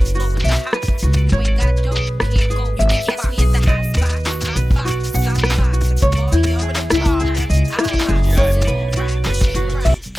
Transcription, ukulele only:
0, 0, Header, 1, 2, 480
1, 0, Start_track
1, 0, Tempo, 588235
1, 1076, Time_signature, 4, 2, 24, 8
1, 8113, End_track
2, 0, Start_track
2, 0, Title_t, "Ukulele"
2, 0, Program_c, 0, 24
2, 0, Note_on_c, 0, 66, 54
2, 0, Note_on_c, 0, 71, 61
2, 0, Note_on_c, 0, 73, 83
2, 112, Note_off_c, 0, 66, 0
2, 121, Note_on_c, 0, 66, 66
2, 363, Note_on_c, 0, 76, 64
2, 599, Note_off_c, 0, 76, 0
2, 602, Note_off_c, 0, 71, 0
2, 602, Note_on_c, 0, 71, 62
2, 832, Note_off_c, 0, 66, 0
2, 842, Note_on_c, 0, 66, 51
2, 1082, Note_off_c, 0, 73, 0
2, 1082, Note_on_c, 0, 73, 81
2, 1127, Note_off_c, 0, 66, 0
2, 1322, Note_off_c, 0, 71, 0
2, 1322, Note_on_c, 0, 71, 61
2, 1559, Note_on_c, 0, 68, 54
2, 1797, Note_off_c, 0, 71, 0
2, 1800, Note_on_c, 0, 71, 56
2, 2030, Note_off_c, 0, 68, 0
2, 2040, Note_on_c, 0, 68, 67
2, 2278, Note_on_c, 0, 76, 68
2, 2516, Note_off_c, 0, 73, 0
2, 2519, Note_off_c, 0, 71, 0
2, 2519, Note_on_c, 0, 71, 61
2, 2750, Note_off_c, 0, 68, 0
2, 2760, Note_on_c, 0, 68, 59
2, 2994, Note_off_c, 0, 76, 0
2, 2997, Note_on_c, 0, 75, 85
2, 3046, Note_off_c, 0, 68, 0
2, 3234, Note_off_c, 0, 71, 0
2, 3237, Note_on_c, 0, 71, 57
2, 3478, Note_on_c, 0, 66, 55
2, 3709, Note_off_c, 0, 71, 0
2, 3719, Note_on_c, 0, 71, 59
2, 3946, Note_off_c, 0, 66, 0
2, 3956, Note_on_c, 0, 66, 67
2, 4197, Note_on_c, 0, 78, 60
2, 4428, Note_off_c, 0, 71, 0
2, 4438, Note_on_c, 0, 71, 58
2, 4665, Note_off_c, 0, 66, 0
2, 4674, Note_on_c, 0, 66, 58
2, 4912, Note_off_c, 0, 75, 0
2, 4915, Note_on_c, 0, 73, 78
2, 4963, Note_off_c, 0, 66, 0
2, 4964, Note_off_c, 0, 78, 0
2, 4965, Note_off_c, 0, 71, 0
2, 5156, Note_on_c, 0, 64, 64
2, 5396, Note_on_c, 0, 68, 59
2, 5637, Note_off_c, 0, 64, 0
2, 5637, Note_on_c, 0, 64, 60
2, 5868, Note_off_c, 0, 68, 0
2, 5878, Note_on_c, 0, 68, 72
2, 6113, Note_off_c, 0, 73, 0
2, 6116, Note_on_c, 0, 75, 64
2, 6356, Note_off_c, 0, 64, 0
2, 6356, Note_on_c, 0, 64, 64
2, 6586, Note_off_c, 0, 68, 0
2, 6595, Note_on_c, 0, 68, 57
2, 6833, Note_off_c, 0, 68, 0
2, 6837, Note_on_c, 0, 73, 81
2, 6884, Note_off_c, 0, 75, 0
2, 7076, Note_on_c, 0, 71, 59
2, 7317, Note_on_c, 0, 66, 58
2, 7341, Note_off_c, 0, 64, 0
2, 7558, Note_off_c, 0, 71, 0
2, 7558, Note_on_c, 0, 71, 60
2, 7786, Note_off_c, 0, 66, 0
2, 7796, Note_on_c, 0, 66, 69
2, 8036, Note_on_c, 0, 76, 64
2, 8113, Note_off_c, 0, 66, 0
2, 8113, Note_off_c, 0, 71, 0
2, 8113, Note_off_c, 0, 73, 0
2, 8113, Note_off_c, 0, 76, 0
2, 8113, End_track
0, 0, End_of_file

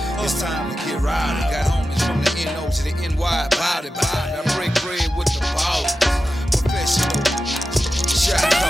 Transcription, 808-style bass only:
0, 0, Header, 1, 2, 480
1, 0, Start_track
1, 0, Tempo, 422535
1, 1841, Time_signature, 4, 2, 24, 8
1, 9864, End_track
2, 0, Start_track
2, 0, Title_t, "808-style bass"
2, 0, Program_c, 0, 38
2, 0, Note_on_c, 0, 34, 110
2, 762, Note_on_c, 0, 53, 99
2, 779, Note_off_c, 0, 34, 0
2, 1104, Note_off_c, 0, 53, 0
2, 1123, Note_on_c, 0, 34, 106
2, 1583, Note_off_c, 0, 34, 0
2, 1603, Note_on_c, 0, 34, 103
2, 1833, Note_off_c, 0, 34, 0
2, 1842, Note_on_c, 0, 39, 113
2, 2997, Note_off_c, 0, 39, 0
2, 3044, Note_on_c, 0, 39, 102
2, 3504, Note_off_c, 0, 39, 0
2, 3524, Note_on_c, 0, 39, 102
2, 3753, Note_off_c, 0, 39, 0
2, 5682, Note_on_c, 0, 37, 114
2, 6836, Note_off_c, 0, 37, 0
2, 6882, Note_on_c, 0, 37, 105
2, 7343, Note_off_c, 0, 37, 0
2, 7362, Note_on_c, 0, 37, 107
2, 8756, Note_off_c, 0, 37, 0
2, 8802, Note_on_c, 0, 37, 110
2, 9263, Note_off_c, 0, 37, 0
2, 9282, Note_on_c, 0, 37, 107
2, 9512, Note_off_c, 0, 37, 0
2, 9521, Note_on_c, 0, 32, 116
2, 9864, Note_off_c, 0, 32, 0
2, 9864, End_track
0, 0, End_of_file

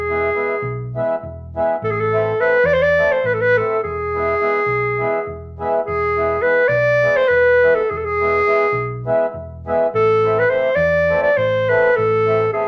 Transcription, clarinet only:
0, 0, Header, 1, 2, 480
1, 0, Start_track
1, 0, Tempo, 579710
1, 1510, Time_signature, 7, 3, 24, 8
1, 10497, End_track
2, 0, Start_track
2, 0, Title_t, "Clarinet"
2, 0, Program_c, 0, 71
2, 0, Note_on_c, 0, 68, 79
2, 750, Note_off_c, 0, 68, 0
2, 1526, Note_on_c, 0, 69, 81
2, 1581, Note_on_c, 0, 68, 80
2, 1594, Note_off_c, 0, 69, 0
2, 1659, Note_on_c, 0, 69, 89
2, 1672, Note_off_c, 0, 68, 0
2, 1992, Note_on_c, 0, 71, 82
2, 2005, Note_off_c, 0, 69, 0
2, 2202, Note_on_c, 0, 74, 105
2, 2214, Note_off_c, 0, 71, 0
2, 2263, Note_on_c, 0, 72, 94
2, 2276, Note_off_c, 0, 74, 0
2, 2339, Note_on_c, 0, 74, 95
2, 2351, Note_off_c, 0, 72, 0
2, 2582, Note_on_c, 0, 72, 81
2, 2595, Note_off_c, 0, 74, 0
2, 2704, Note_on_c, 0, 71, 83
2, 2717, Note_off_c, 0, 72, 0
2, 2765, Note_on_c, 0, 69, 70
2, 2777, Note_off_c, 0, 71, 0
2, 2826, Note_on_c, 0, 71, 92
2, 2838, Note_off_c, 0, 69, 0
2, 2958, Note_on_c, 0, 69, 80
2, 2971, Note_off_c, 0, 71, 0
2, 3171, Note_off_c, 0, 69, 0
2, 3176, Note_on_c, 0, 68, 83
2, 4605, Note_off_c, 0, 68, 0
2, 4844, Note_on_c, 0, 68, 81
2, 5318, Note_on_c, 0, 71, 86
2, 5331, Note_off_c, 0, 68, 0
2, 5533, Note_on_c, 0, 74, 104
2, 5545, Note_off_c, 0, 71, 0
2, 5936, Note_on_c, 0, 72, 92
2, 5948, Note_off_c, 0, 74, 0
2, 6031, Note_on_c, 0, 71, 85
2, 6043, Note_off_c, 0, 72, 0
2, 6416, Note_on_c, 0, 69, 77
2, 6428, Note_off_c, 0, 71, 0
2, 6541, Note_on_c, 0, 68, 68
2, 6554, Note_off_c, 0, 69, 0
2, 6603, Note_on_c, 0, 69, 58
2, 6615, Note_off_c, 0, 68, 0
2, 6666, Note_on_c, 0, 68, 91
2, 6679, Note_off_c, 0, 69, 0
2, 7500, Note_off_c, 0, 68, 0
2, 8242, Note_on_c, 0, 69, 96
2, 8606, Note_on_c, 0, 71, 81
2, 8618, Note_off_c, 0, 69, 0
2, 8696, Note_on_c, 0, 72, 87
2, 8708, Note_off_c, 0, 71, 0
2, 8905, Note_on_c, 0, 74, 111
2, 8917, Note_off_c, 0, 72, 0
2, 9289, Note_off_c, 0, 74, 0
2, 9294, Note_on_c, 0, 74, 83
2, 9413, Note_on_c, 0, 72, 90
2, 9426, Note_off_c, 0, 74, 0
2, 9684, Note_on_c, 0, 71, 90
2, 9696, Note_off_c, 0, 72, 0
2, 9904, Note_on_c, 0, 69, 108
2, 9916, Note_off_c, 0, 71, 0
2, 10372, Note_off_c, 0, 69, 0
2, 10377, Note_on_c, 0, 68, 76
2, 10497, Note_off_c, 0, 68, 0
2, 10497, End_track
0, 0, End_of_file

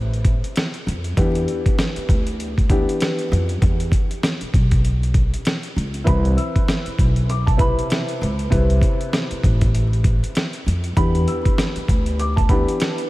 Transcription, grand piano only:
0, 0, Header, 1, 2, 480
1, 0, Start_track
1, 0, Key_signature, 1, "minor"
1, 0, Tempo, 612245
1, 916, Time_signature, 4, 2, 24, 8
1, 10263, End_track
2, 0, Start_track
2, 0, Title_t, "Grand piano"
2, 0, Program_c, 0, 0
2, 0, Note_on_c, 0, 48, 98
2, 0, Note_on_c, 0, 60, 86
2, 0, Note_on_c, 0, 64, 93
2, 0, Note_on_c, 0, 71, 114
2, 552, Note_off_c, 0, 48, 0
2, 554, Note_off_c, 0, 60, 0
2, 555, Note_off_c, 0, 64, 0
2, 556, Note_off_c, 0, 71, 0
2, 916, Note_on_c, 0, 52, 100
2, 918, Note_on_c, 0, 59, 88
2, 921, Note_on_c, 0, 62, 82
2, 924, Note_on_c, 0, 67, 107
2, 1915, Note_off_c, 0, 52, 0
2, 1916, Note_off_c, 0, 59, 0
2, 1918, Note_off_c, 0, 62, 0
2, 1919, Note_off_c, 0, 67, 0
2, 2111, Note_on_c, 0, 52, 93
2, 2114, Note_on_c, 0, 59, 93
2, 2116, Note_on_c, 0, 62, 84
2, 2119, Note_on_c, 0, 67, 101
2, 2677, Note_off_c, 0, 52, 0
2, 2678, Note_off_c, 0, 59, 0
2, 2680, Note_off_c, 0, 62, 0
2, 2681, Note_off_c, 0, 67, 0
2, 4736, Note_on_c, 0, 52, 94
2, 4739, Note_on_c, 0, 60, 89
2, 4742, Note_on_c, 0, 64, 89
2, 4744, Note_on_c, 0, 71, 110
2, 5745, Note_off_c, 0, 52, 0
2, 5747, Note_off_c, 0, 60, 0
2, 5748, Note_off_c, 0, 64, 0
2, 5749, Note_off_c, 0, 71, 0
2, 5936, Note_on_c, 0, 48, 89
2, 5939, Note_on_c, 0, 60, 84
2, 5942, Note_on_c, 0, 64, 84
2, 5944, Note_on_c, 0, 71, 110
2, 6509, Note_off_c, 0, 48, 0
2, 6511, Note_off_c, 0, 60, 0
2, 6512, Note_off_c, 0, 64, 0
2, 6514, Note_off_c, 0, 71, 0
2, 6664, Note_on_c, 0, 48, 96
2, 6667, Note_on_c, 0, 60, 88
2, 6670, Note_on_c, 0, 64, 92
2, 6672, Note_on_c, 0, 71, 116
2, 8232, Note_off_c, 0, 48, 0
2, 8234, Note_off_c, 0, 60, 0
2, 8235, Note_off_c, 0, 64, 0
2, 8236, Note_off_c, 0, 71, 0
2, 8596, Note_on_c, 0, 52, 100
2, 8599, Note_on_c, 0, 59, 87
2, 8601, Note_on_c, 0, 62, 86
2, 8604, Note_on_c, 0, 67, 111
2, 9595, Note_off_c, 0, 52, 0
2, 9596, Note_off_c, 0, 59, 0
2, 9598, Note_off_c, 0, 62, 0
2, 9599, Note_off_c, 0, 67, 0
2, 9792, Note_on_c, 0, 52, 93
2, 9794, Note_on_c, 0, 59, 94
2, 9797, Note_on_c, 0, 62, 85
2, 9800, Note_on_c, 0, 67, 102
2, 10263, Note_off_c, 0, 52, 0
2, 10263, Note_off_c, 0, 59, 0
2, 10263, Note_off_c, 0, 62, 0
2, 10263, Note_off_c, 0, 67, 0
2, 10263, End_track
0, 0, End_of_file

